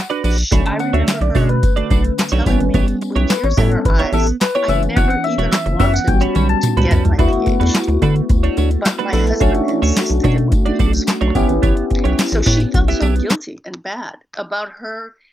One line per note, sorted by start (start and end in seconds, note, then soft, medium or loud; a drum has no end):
0.10 0.23 D4 medium
0.10 0.23 F#4 medium
0.10 0.23 B4 medium
0.10 0.23 D5 medium
0.10 closed hi-hat medium
0.24 0.44 A#1 loud
0.24 0.41 D4 medium
0.24 0.37 F#4 medium
0.24 0.37 B4 medium
0.24 0.36 D5 medium
0.24 closed hi-hat medium
0.24 tambourine medium
0.38 muted clean electric guitar stroke soft
0.38 closed hi-hat medium
0.51 0.62 B1 loud
0.51 2.42 D3 medium
0.51 0.73 A3 loud
0.51 2.43 A3 medium
0.51 2.43 C#4 medium
0.51 0.65 D4 medium
0.51 0.65 F#4 loud
0.51 0.64 C#5 loud
0.51 0.67 B5 loud
0.51 kick loud
0.51 closed hi-hat medium
0.51 tambourine medium
0.66 0.80 A5 loud
0.66 muted clean electric guitar stroke soft
0.66 closed hi-hat medium
0.79 0.94 F#5 loud
0.79 muted clean electric guitar stroke medium
0.79 closed hi-hat medium
0.79 tambourine soft
0.93 1.03 D2 medium
0.93 1.11 A3 medium
0.93 1.11 D4 medium
0.93 1.11 F#4 medium
0.93 1.10 C#5 medium
0.93 1.22 E5 medium
0.93 closed hi-hat medium
1.08 snare loud
1.08 clap medium
1.08 closed hi-hat medium
1.08 tambourine medium
1.21 1.31 B1 medium
1.21 1.50 D5 medium
1.21 muted clean electric guitar stroke soft
1.21 closed hi-hat medium
1.35 1.64 B2 medium
1.35 1.57 A3 medium
1.35 1.49 D4 medium
1.35 1.48 F#4 medium
1.35 1.48 C#5 medium
1.35 kick medium
1.35 open hi-hat medium
1.35 tambourine soft
1.49 2.84 B4 medium
1.49 muted clean electric guitar stroke soft
1.49 closed hi-hat soft
1.63 muted clean electric guitar stroke soft
1.63 kick loud
1.63 closed hi-hat loud
1.63 tambourine soft
1.76 1.89 A3 medium
1.76 1.89 D4 medium
1.76 1.90 F#4 medium
1.76 1.90 D5 medium
1.76 closed hi-hat medium
1.90 2.10 B1 medium
1.90 2.12 A3 medium
1.90 2.04 D4 medium
1.90 2.04 F#4 medium
1.90 2.04 D5 loud
1.90 kick loud
1.90 closed hi-hat medium
1.90 tambourine medium
2.04 muted clean electric guitar stroke medium
2.04 closed hi-hat medium
2.18 muted clean electric guitar stroke soft
2.18 snare loud
2.18 clap medium
2.18 closed hi-hat loud
2.18 tambourine loud
2.32 2.42 B1 loud
2.32 2.46 A3 medium
2.32 2.46 D4 medium
2.32 2.46 F#4 medium
2.32 2.46 C#5 loud
2.32 closed hi-hat medium
2.46 2.56 A1 loud
2.46 3.25 G3 medium
2.46 2.63 B3 medium
2.46 3.26 B3 medium
2.46 3.26 C#4 medium
2.46 2.60 E4 medium
2.46 2.60 G4 medium
2.46 2.59 C#5 medium
2.46 kick loud
2.46 closed hi-hat medium
2.46 tambourine medium
2.60 2.70 G#1 medium
2.60 muted clean electric guitar stroke soft
2.60 closed hi-hat medium
2.74 2.84 A1 loud
2.74 2.96 B3 medium
2.74 2.87 E4 medium
2.74 2.87 G4 medium
2.74 2.87 C#5 medium
2.74 kick loud
2.74 closed hi-hat medium
2.74 tambourine medium
2.88 muted clean electric guitar stroke soft
2.88 closed hi-hat medium
3.01 muted clean electric guitar stroke soft
3.01 closed hi-hat medium
3.01 tambourine soft
3.16 3.26 B1 loud
3.16 3.33 B3 medium
3.16 3.33 E4 medium
3.16 3.33 G4 medium
3.16 3.33 C#5 medium
3.16 closed hi-hat medium
3.30 3.44 B4 medium
3.30 snare loud
3.30 clap medium
3.30 closed hi-hat medium
3.30 tambourine medium
3.44 3.53 A1 loud
3.44 3.57 C#5 medium
3.44 muted clean electric guitar stroke soft
3.44 closed hi-hat medium
3.57 3.77 A2 loud
3.57 3.82 G3 medium
3.57 3.79 B3 medium
3.57 3.83 B3 soft
3.57 3.83 C#4 medium
3.57 3.71 E4 medium
3.57 3.71 G4 loud
3.57 3.84 A4 medium
3.57 3.70 C#5 medium
3.57 kick medium
3.57 open hi-hat medium
3.57 tambourine medium
3.71 muted clean electric guitar stroke medium
3.71 closed hi-hat soft
3.85 4.05 A1 loud
3.85 4.00 B4 medium
3.85 muted clean electric guitar stroke soft
3.85 kick loud
3.85 closed hi-hat loud
3.99 4.12 B3 medium
3.99 4.12 E4 medium
3.99 4.13 G4 medium
3.99 4.12 C#5 medium
3.99 4.13 E5 medium
3.99 closed hi-hat medium
4.13 4.32 A1 loud
4.13 4.35 B3 medium
4.13 4.27 E4 medium
4.13 4.26 G4 medium
4.13 4.26 A4 medium
4.13 4.27 E5 loud
4.13 closed hi-hat medium
4.13 tambourine medium
4.27 muted clean electric guitar stroke soft
4.27 closed hi-hat medium
4.41 4.54 B4 medium
4.41 muted clean electric guitar stroke soft
4.41 snare loud
4.41 clap medium
4.41 closed hi-hat loud
4.41 tambourine loud
4.55 4.67 B3 medium
4.55 4.68 E4 medium
4.55 4.69 G4 medium
4.55 4.69 C#5 medium
4.55 4.68 C#5 medium
4.55 closed hi-hat medium
4.68 4.88 F#1 loud
4.68 6.03 E3 medium
4.68 4.86 B3 medium
4.68 6.04 B3 medium
4.68 6.04 C#4 medium
4.68 4.82 E4 medium
4.68 4.82 F#4 medium
4.68 4.82 C#5 medium
4.68 4.81 E5 medium
4.68 closed hi-hat medium
4.68 tambourine medium
4.83 muted clean electric guitar stroke soft
4.83 closed hi-hat medium
4.96 5.06 F#1 loud
4.96 5.18 B3 medium
4.96 5.10 E4 medium
4.96 5.10 F#4 medium
4.96 5.09 C#5 loud
4.96 5.09 F#5 loud
4.96 kick loud
4.96 closed hi-hat medium
4.96 tambourine medium
5.10 5.23 F#5 medium
5.10 muted clean electric guitar stroke soft
5.10 closed hi-hat soft
5.24 5.50 E5 loud
5.24 muted clean electric guitar stroke soft
5.24 closed hi-hat medium
5.38 5.48 E1 medium
5.38 5.56 B3 medium
5.38 5.56 E4 medium
5.38 5.55 F#4 medium
5.38 5.55 C#5 medium
5.38 closed hi-hat medium
5.52 5.78 E5 medium
5.52 snare loud
5.52 clap loud
5.52 closed hi-hat medium
5.52 tambourine medium
5.66 5.76 F#1 loud
5.66 muted clean electric guitar stroke medium
5.66 closed hi-hat medium
5.79 5.99 F#2 medium
5.79 6.01 B3 medium
5.79 5.93 E4 medium
5.79 5.93 F#4 medium
5.79 5.92 C#5 loud
5.79 5.94 E5 loud
5.79 kick medium
5.79 open hi-hat medium
5.79 tambourine medium
5.94 6.08 F#5 loud
5.94 muted clean electric guitar stroke soft
5.94 closed hi-hat soft
6.07 6.27 A1 loud
6.07 7.14 G3 medium
6.07 7.15 B3 medium
6.07 7.15 C#4 soft
6.07 7.15 F#4 medium
6.07 6.21 G5 loud
6.07 muted clean electric guitar stroke soft
6.07 kick loud
6.07 closed hi-hat loud
6.07 high tom medium
6.07 tambourine soft
6.21 6.34 G3 medium
6.21 6.34 C#4 medium
6.21 6.34 F#4 medium
6.21 6.35 C#5 medium
6.21 6.47 B5 loud
6.21 closed hi-hat medium
6.35 6.55 B1 medium
6.35 6.57 G3 medium
6.35 6.49 C#4 loud
6.35 6.48 F#4 medium
6.35 6.49 C#5 loud
6.35 closed hi-hat medium
6.35 mid tom medium
6.35 tambourine medium
6.49 7.15 A5 loud
6.49 muted clean electric guitar stroke soft
6.49 closed hi-hat medium
6.63 muted clean electric guitar stroke soft
6.63 closed hi-hat medium
6.63 mid tom medium
6.63 tambourine loud
6.77 6.87 C#2 medium
6.77 6.90 G3 medium
6.77 6.90 C#4 medium
6.77 6.90 F#4 medium
6.77 6.91 B4 medium
6.77 closed hi-hat medium
6.77 mid tom medium
6.91 7.01 C2 loud
6.91 7.08 G3 medium
6.91 7.04 C#4 medium
6.91 7.04 F#4 medium
6.91 7.04 B4 medium
6.91 closed hi-hat medium
6.91 floor tom loud
6.91 tambourine medium
7.05 7.15 C#2 medium
7.05 muted clean electric guitar stroke soft
7.05 closed hi-hat medium
7.05 floor tom medium
7.18 7.28 D2 loud
7.18 9.09 A3 medium
7.18 7.40 A3 medium
7.18 9.09 B3 medium
7.18 7.32 D4 medium
7.18 9.10 E4 medium
7.18 7.32 F#4 medium
7.18 9.10 F#4 medium
7.18 7.31 B4 medium
7.18 kick loud
7.18 closed hi-hat medium
7.18 tambourine medium
7.32 muted clean electric guitar stroke soft
7.32 closed hi-hat soft
7.46 muted clean electric guitar stroke soft
7.46 kick medium
7.46 closed hi-hat medium
7.46 tambourine soft
7.60 7.70 E2 medium
7.60 7.78 A3 medium
7.60 7.78 D4 medium
7.60 7.77 F#4 medium
7.60 7.77 B4 medium
7.60 closed hi-hat medium
7.74 snare loud
7.74 clap medium
7.74 closed hi-hat medium
7.74 tambourine medium
7.88 7.98 D2 medium
7.88 muted clean electric guitar stroke soft
7.88 closed hi-hat soft
8.02 8.21 D3 loud
8.02 8.24 A3 medium
8.02 8.15 D4 medium
8.02 8.15 F#4 medium
8.02 8.14 B4 medium
8.02 kick medium
8.02 closed hi-hat medium
8.02 tambourine soft
8.16 muted clean electric guitar stroke soft
8.16 closed hi-hat soft
8.29 8.49 D2 medium
8.29 muted clean electric guitar stroke soft
8.29 kick loud
8.29 closed hi-hat medium
8.29 tambourine soft
8.43 8.56 A3 medium
8.43 8.56 D4 medium
8.43 8.57 F#4 medium
8.43 8.57 C#5 medium
8.43 closed hi-hat medium
8.57 8.77 D2 medium
8.57 8.79 A3 medium
8.57 8.71 D4 loud
8.57 8.70 F#4 medium
8.57 8.71 C#5 medium
8.57 closed hi-hat medium
8.57 tambourine medium
8.71 muted clean electric guitar stroke soft
8.71 closed hi-hat medium
8.85 muted clean electric guitar stroke soft
8.85 snare loud
8.85 clap medium
8.85 closed hi-hat loud
8.85 tambourine loud
8.99 9.11 A3 medium
8.99 9.12 D4 medium
8.99 9.12 F#4 medium
8.99 9.12 B4 medium
8.99 closed hi-hat medium
9.13 9.33 A#1 loud
9.13 9.30 A3 medium
9.13 9.39 A3 medium
9.13 9.41 B3 medium
9.13 9.26 D4 medium
9.13 9.41 E4 medium
9.13 9.26 F#4 medium
9.13 9.41 A4 medium
9.13 9.26 B4 medium
9.13 closed hi-hat medium
9.13 tambourine medium
9.27 muted clean electric guitar stroke soft
9.27 closed hi-hat medium
9.40 9.51 B1 loud
9.40 11.31 A3 medium
9.40 9.62 A3 medium
9.40 11.31 C#4 medium
9.40 9.54 D4 medium
9.40 11.32 D4 medium
9.40 9.54 F#4 medium
9.40 11.32 F#4 medium
9.40 9.53 C#5 medium
9.40 kick loud
9.40 closed hi-hat medium
9.40 tambourine medium
9.54 muted clean electric guitar stroke soft
9.54 closed hi-hat soft
9.68 muted clean electric guitar stroke soft
9.68 closed hi-hat medium
9.68 tambourine soft
9.82 9.92 D2 medium
9.82 10.00 A3 medium
9.82 10.00 D4 medium
9.82 10.00 F#4 medium
9.82 9.99 C#5 medium
9.82 closed hi-hat medium
9.96 snare loud
9.96 clap medium
9.96 closed hi-hat medium
9.96 tambourine medium
10.10 10.20 B1 medium
10.10 muted clean electric guitar stroke soft
10.10 closed hi-hat soft
10.24 10.53 B2 medium
10.24 10.46 A3 medium
10.24 10.38 D4 medium
10.24 10.37 F#4 medium
10.24 10.37 C#5 medium
10.24 kick medium
10.24 closed hi-hat medium
10.24 tambourine soft
10.38 muted clean electric guitar stroke soft
10.38 closed hi-hat soft
10.52 muted clean electric guitar stroke soft
10.52 kick loud
10.52 closed hi-hat loud
10.52 tambourine soft
10.66 10.78 A3 medium
10.66 10.78 D4 medium
10.66 10.79 F#4 medium
10.66 10.79 D5 medium
10.66 closed hi-hat medium
10.79 10.99 B1 medium
10.79 11.01 A3 medium
10.79 10.93 D4 medium
10.79 10.92 F#4 loud
10.79 10.93 D5 loud
10.79 kick loud
10.79 closed hi-hat medium
10.79 tambourine medium
10.93 muted clean electric guitar stroke soft
10.93 closed hi-hat medium
11.07 muted clean electric guitar stroke soft
11.07 snare loud
11.07 clap medium
11.07 closed hi-hat medium
11.07 tambourine loud
11.21 11.31 B1 loud
11.21 11.34 A3 medium
11.21 11.35 D4 medium
11.21 11.35 F#4 medium
11.21 11.35 C#5 medium
11.21 closed hi-hat soft
11.35 11.45 A1 medium
11.35 11.52 B3 medium
11.35 13.36 B3 medium
11.35 13.36 C#4 medium
11.35 11.48 E4 medium
11.35 13.36 E4 medium
11.35 11.48 G4 medium
11.35 13.36 G4 medium
11.35 11.47 C#5 medium
11.35 kick medium
11.35 closed hi-hat medium
11.35 tambourine medium
11.49 11.59 G#1 loud
11.49 muted clean electric guitar stroke soft
11.49 closed hi-hat medium
11.62 11.73 A1 loud
11.62 11.85 B3 medium
11.62 11.76 E4 medium
11.62 11.75 G4 medium
11.62 11.75 C#5 medium
11.62 kick loud
11.62 closed hi-hat medium
11.62 tambourine medium
11.76 muted clean electric guitar stroke soft
11.76 closed hi-hat medium
11.90 muted clean electric guitar stroke soft
11.90 kick medium
11.90 closed hi-hat medium
12.04 12.14 B1 medium
12.04 12.22 B3 medium
12.04 12.22 E4 medium
12.04 12.22 G4 medium
12.04 12.21 C#5 medium
12.04 closed hi-hat medium
12.19 snare loud
12.19 clap medium
12.19 closed hi-hat medium
12.19 tambourine medium
12.32 12.42 A1 loud
12.32 muted clean electric guitar stroke soft
12.32 closed hi-hat medium
12.46 12.66 A2 loud
12.46 12.68 B3 medium
12.46 12.60 E4 medium
12.46 12.59 G4 medium
12.46 12.59 C#5 medium
12.46 kick medium
12.46 closed hi-hat medium
12.46 tambourine soft
12.60 muted clean electric guitar stroke soft
12.60 closed hi-hat soft
12.74 12.94 B1 medium
12.74 muted clean electric guitar stroke soft
12.74 kick loud
12.74 closed hi-hat loud
12.88 13.01 B3 soft
12.88 13.01 E4 medium
12.88 13.01 G4 medium
12.88 13.02 E5 medium
12.88 closed hi-hat medium
13.02 13.21 B1 loud
13.02 13.24 B3 medium
13.02 13.15 E4 medium
13.02 13.15 G4 loud
13.02 13.15 E5 medium
13.02 closed hi-hat medium
13.02 tambourine medium
13.16 muted clean electric guitar stroke soft
13.16 closed hi-hat medium
13.30 muted clean electric guitar stroke soft
13.30 snare loud
13.30 clap medium
13.30 closed hi-hat medium
13.30 tambourine medium